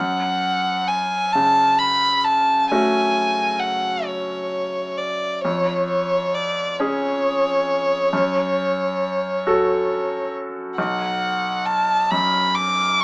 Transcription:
0, 0, Header, 1, 3, 480
1, 0, Start_track
1, 0, Key_signature, 3, "minor"
1, 0, Tempo, 916031
1, 2854, Time_signature, 12, 3, 24, 8
1, 2855, Tempo, 890208
1, 6946, End_track
2, 0, Start_track
2, 0, Title_t, "Violin"
2, 0, Program_c, 0, 40
2, 0, Note_on_c, 0, 78, 54
2, 460, Note_on_c, 0, 80, 49
2, 467, Note_off_c, 0, 78, 0
2, 694, Note_on_c, 0, 81, 55
2, 702, Note_off_c, 0, 80, 0
2, 935, Note_on_c, 0, 83, 54
2, 943, Note_off_c, 0, 81, 0
2, 1176, Note_on_c, 0, 81, 50
2, 1183, Note_off_c, 0, 83, 0
2, 1415, Note_off_c, 0, 81, 0
2, 1418, Note_on_c, 0, 80, 54
2, 1884, Note_on_c, 0, 78, 51
2, 1892, Note_off_c, 0, 80, 0
2, 2128, Note_on_c, 0, 73, 51
2, 2136, Note_off_c, 0, 78, 0
2, 2608, Note_on_c, 0, 74, 51
2, 2616, Note_off_c, 0, 73, 0
2, 2845, Note_off_c, 0, 74, 0
2, 2849, Note_on_c, 0, 73, 47
2, 3085, Note_off_c, 0, 73, 0
2, 3089, Note_on_c, 0, 73, 50
2, 3338, Note_on_c, 0, 74, 49
2, 3346, Note_off_c, 0, 73, 0
2, 3579, Note_on_c, 0, 73, 61
2, 3588, Note_off_c, 0, 74, 0
2, 5490, Note_off_c, 0, 73, 0
2, 5730, Note_on_c, 0, 78, 50
2, 6203, Note_on_c, 0, 81, 52
2, 6211, Note_off_c, 0, 78, 0
2, 6443, Note_on_c, 0, 83, 55
2, 6451, Note_off_c, 0, 81, 0
2, 6684, Note_on_c, 0, 86, 59
2, 6692, Note_off_c, 0, 83, 0
2, 6927, Note_on_c, 0, 85, 61
2, 6936, Note_off_c, 0, 86, 0
2, 6946, Note_off_c, 0, 85, 0
2, 6946, End_track
3, 0, Start_track
3, 0, Title_t, "Grand piano"
3, 0, Program_c, 1, 0
3, 0, Note_on_c, 1, 42, 34
3, 87, Control_c, 1, 64, 127
3, 708, Note_on_c, 1, 49, 27
3, 1422, Note_on_c, 1, 57, 25
3, 1422, Note_on_c, 1, 61, 24
3, 1425, Note_on_c, 1, 66, 26
3, 1851, Note_off_c, 1, 49, 0
3, 2834, Note_off_c, 1, 61, 0
3, 2835, Note_off_c, 1, 42, 0
3, 2835, Note_off_c, 1, 57, 0
3, 2836, Note_off_c, 1, 66, 0
3, 2854, Note_on_c, 1, 41, 33
3, 2864, Control_c, 1, 64, 0
3, 2939, Control_c, 1, 64, 127
3, 3582, Note_on_c, 1, 61, 29
3, 3586, Note_on_c, 1, 68, 31
3, 4274, Note_off_c, 1, 41, 0
3, 4276, Note_off_c, 1, 61, 0
3, 4278, Note_off_c, 1, 68, 0
3, 4301, Note_on_c, 1, 42, 36
3, 4305, Control_c, 1, 64, 0
3, 4402, Control_c, 1, 64, 127
3, 5022, Note_on_c, 1, 66, 31
3, 5024, Note_on_c, 1, 69, 35
3, 5707, Note_off_c, 1, 42, 0
3, 5708, Note_off_c, 1, 66, 0
3, 5709, Note_off_c, 1, 69, 0
3, 5732, Note_on_c, 1, 35, 38
3, 5734, Control_c, 1, 64, 0
3, 5825, Control_c, 1, 64, 127
3, 6451, Note_on_c, 1, 42, 30
3, 6946, Note_off_c, 1, 35, 0
3, 6946, Note_off_c, 1, 42, 0
3, 6946, End_track
0, 0, End_of_file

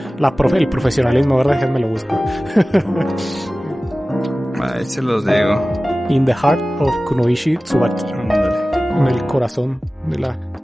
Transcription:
0, 0, Header, 1, 2, 480
1, 0, Start_track
1, 0, Key_signature, -3, "major"
1, 0, Tempo, 624350
1, 328, Time_signature, 4, 2, 24, 8
1, 1761, Tempo, 599401
1, 5121, Tempo, 612870
1, 7393, End_track
2, 0, Start_track
2, 0, Title_t, "Grand piano"
2, 0, Program_c, 0, 0
2, 0, Note_on_c, 0, 46, 64
2, 0, Note_on_c, 0, 53, 58
2, 0, Note_on_c, 0, 55, 63
2, 0, Note_on_c, 0, 56, 60
2, 0, Note_on_c, 0, 60, 56
2, 0, Note_on_c, 0, 62, 72
2, 0, Note_on_c, 0, 80, 88
2, 225, Note_off_c, 0, 80, 0
2, 314, Note_on_c, 0, 39, 44
2, 316, Note_off_c, 0, 62, 0
2, 323, Note_off_c, 0, 46, 0
2, 326, Note_off_c, 0, 55, 0
2, 327, Note_off_c, 0, 53, 0
2, 327, Note_off_c, 0, 56, 0
2, 327, Note_on_c, 0, 62, 45
2, 329, Note_off_c, 0, 60, 0
2, 335, Note_on_c, 0, 72, 73
2, 338, Note_on_c, 0, 55, 45
2, 342, Note_on_c, 0, 60, 53
2, 354, Note_on_c, 0, 65, 51
2, 780, Note_off_c, 0, 72, 0
2, 783, Note_off_c, 0, 60, 0
2, 809, Note_off_c, 0, 62, 0
2, 811, Note_on_c, 0, 74, 72
2, 820, Note_on_c, 0, 62, 58
2, 1121, Note_off_c, 0, 62, 0
2, 1137, Note_off_c, 0, 65, 0
2, 1139, Note_on_c, 0, 77, 80
2, 1149, Note_off_c, 0, 74, 0
2, 1149, Note_on_c, 0, 65, 64
2, 1590, Note_off_c, 0, 65, 0
2, 1606, Note_on_c, 0, 51, 36
2, 1611, Note_on_c, 0, 79, 76
2, 1619, Note_on_c, 0, 53, 36
2, 1630, Note_on_c, 0, 67, 56
2, 1631, Note_off_c, 0, 77, 0
2, 1631, Note_on_c, 0, 63, 42
2, 2056, Note_off_c, 0, 79, 0
2, 2066, Note_off_c, 0, 67, 0
2, 2208, Note_on_c, 0, 43, 50
2, 2225, Note_off_c, 0, 53, 0
2, 2232, Note_off_c, 0, 39, 0
2, 2234, Note_off_c, 0, 51, 0
2, 2237, Note_on_c, 0, 53, 53
2, 2244, Note_off_c, 0, 55, 0
2, 2247, Note_off_c, 0, 63, 0
2, 2266, Note_on_c, 0, 58, 46
2, 2292, Note_on_c, 0, 61, 60
2, 2730, Note_on_c, 0, 67, 40
2, 2890, Note_on_c, 0, 65, 46
2, 3035, Note_off_c, 0, 67, 0
2, 3061, Note_on_c, 0, 63, 49
2, 3139, Note_off_c, 0, 65, 0
2, 3188, Note_off_c, 0, 43, 0
2, 3199, Note_on_c, 0, 48, 60
2, 3203, Note_off_c, 0, 53, 0
2, 3213, Note_on_c, 0, 55, 54
2, 3217, Note_off_c, 0, 58, 0
2, 3229, Note_on_c, 0, 58, 49
2, 3230, Note_off_c, 0, 61, 0
2, 3239, Note_on_c, 0, 64, 55
2, 3303, Note_off_c, 0, 63, 0
2, 4146, Note_on_c, 0, 41, 55
2, 4156, Note_off_c, 0, 48, 0
2, 4158, Note_on_c, 0, 75, 77
2, 4160, Note_on_c, 0, 53, 45
2, 4163, Note_off_c, 0, 55, 0
2, 4171, Note_off_c, 0, 58, 0
2, 4173, Note_on_c, 0, 56, 54
2, 4177, Note_off_c, 0, 64, 0
2, 4178, Note_on_c, 0, 63, 55
2, 4606, Note_off_c, 0, 75, 0
2, 4606, Note_on_c, 0, 77, 84
2, 4616, Note_off_c, 0, 63, 0
2, 4644, Note_on_c, 0, 65, 63
2, 5080, Note_on_c, 0, 80, 93
2, 5091, Note_off_c, 0, 65, 0
2, 5097, Note_off_c, 0, 53, 0
2, 5109, Note_on_c, 0, 53, 48
2, 5119, Note_off_c, 0, 77, 0
2, 5120, Note_on_c, 0, 68, 76
2, 5133, Note_on_c, 0, 62, 52
2, 5424, Note_on_c, 0, 82, 97
2, 5426, Note_off_c, 0, 68, 0
2, 5440, Note_off_c, 0, 80, 0
2, 5459, Note_on_c, 0, 70, 61
2, 5884, Note_off_c, 0, 82, 0
2, 5901, Note_off_c, 0, 70, 0
2, 6070, Note_on_c, 0, 44, 53
2, 6071, Note_off_c, 0, 41, 0
2, 6071, Note_off_c, 0, 53, 0
2, 6073, Note_on_c, 0, 73, 73
2, 6077, Note_on_c, 0, 51, 48
2, 6080, Note_on_c, 0, 61, 57
2, 6081, Note_on_c, 0, 54, 48
2, 6083, Note_off_c, 0, 62, 0
2, 6084, Note_off_c, 0, 56, 0
2, 6084, Note_on_c, 0, 59, 57
2, 6518, Note_off_c, 0, 73, 0
2, 6522, Note_off_c, 0, 61, 0
2, 6542, Note_on_c, 0, 75, 90
2, 6556, Note_on_c, 0, 63, 65
2, 6861, Note_off_c, 0, 63, 0
2, 6877, Note_on_c, 0, 77, 93
2, 6887, Note_off_c, 0, 75, 0
2, 6896, Note_on_c, 0, 65, 67
2, 7013, Note_on_c, 0, 37, 50
2, 7026, Note_on_c, 0, 49, 51
2, 7031, Note_off_c, 0, 44, 0
2, 7034, Note_off_c, 0, 51, 0
2, 7036, Note_off_c, 0, 54, 0
2, 7037, Note_off_c, 0, 59, 0
2, 7039, Note_on_c, 0, 53, 48
2, 7054, Note_on_c, 0, 59, 60
2, 7393, Note_off_c, 0, 37, 0
2, 7393, Note_off_c, 0, 49, 0
2, 7393, Note_off_c, 0, 53, 0
2, 7393, Note_off_c, 0, 59, 0
2, 7393, Note_off_c, 0, 65, 0
2, 7393, Note_off_c, 0, 77, 0
2, 7393, End_track
0, 0, End_of_file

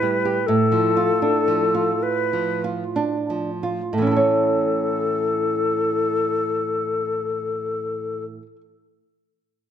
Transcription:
0, 0, Header, 1, 3, 480
1, 0, Start_track
1, 0, Key_signature, 3, "major"
1, 0, Tempo, 972447
1, 230, Time_signature, 6, 3, 24, 8
1, 721, Tempo, 1167315
1, 1201, Tempo, 1293103
1, 1681, Tempo, 1192843
1, 2641, Tempo, 1167315
1, 4036, End_track
2, 0, Start_track
2, 0, Title_t, "Flute"
2, 0, Program_c, 0, 73
2, 0, Note_on_c, 0, 71, 57
2, 228, Note_on_c, 0, 69, 61
2, 235, Note_off_c, 0, 71, 0
2, 952, Note_on_c, 0, 71, 49
2, 958, Note_off_c, 0, 69, 0
2, 1202, Note_off_c, 0, 71, 0
2, 1685, Note_on_c, 0, 69, 36
2, 3437, Note_off_c, 0, 69, 0
2, 4036, End_track
3, 0, Start_track
3, 0, Title_t, "Nylon-string guitar"
3, 0, Program_c, 1, 24
3, 0, Note_on_c, 1, 45, 45
3, 0, Note_on_c, 1, 64, 34
3, 12, Note_on_c, 1, 55, 31
3, 72, Note_off_c, 1, 64, 0
3, 125, Note_on_c, 1, 67, 34
3, 189, Note_off_c, 1, 55, 0
3, 209, Note_off_c, 1, 45, 0
3, 235, Note_off_c, 1, 67, 0
3, 238, Note_on_c, 1, 45, 39
3, 355, Note_on_c, 1, 53, 32
3, 478, Note_on_c, 1, 65, 33
3, 546, Note_off_c, 1, 53, 0
3, 603, Note_on_c, 1, 62, 30
3, 674, Note_off_c, 1, 65, 0
3, 728, Note_on_c, 1, 53, 29
3, 793, Note_off_c, 1, 62, 0
3, 838, Note_on_c, 1, 65, 32
3, 907, Note_off_c, 1, 53, 0
3, 1079, Note_on_c, 1, 53, 26
3, 1202, Note_off_c, 1, 65, 0
3, 1206, Note_on_c, 1, 65, 30
3, 1276, Note_off_c, 1, 53, 0
3, 1324, Note_on_c, 1, 62, 30
3, 1399, Note_off_c, 1, 65, 0
3, 1450, Note_on_c, 1, 53, 27
3, 1523, Note_off_c, 1, 62, 0
3, 1573, Note_on_c, 1, 65, 26
3, 1639, Note_off_c, 1, 53, 0
3, 1670, Note_off_c, 1, 45, 0
3, 1683, Note_off_c, 1, 65, 0
3, 1684, Note_on_c, 1, 45, 29
3, 1704, Note_on_c, 1, 52, 26
3, 1720, Note_on_c, 1, 61, 25
3, 1740, Note_on_c, 1, 64, 25
3, 1759, Note_on_c, 1, 69, 24
3, 1777, Note_off_c, 1, 64, 0
3, 1779, Note_on_c, 1, 73, 25
3, 3489, Note_off_c, 1, 45, 0
3, 3510, Note_off_c, 1, 52, 0
3, 3526, Note_off_c, 1, 61, 0
3, 3566, Note_off_c, 1, 69, 0
3, 3586, Note_off_c, 1, 73, 0
3, 4036, End_track
0, 0, End_of_file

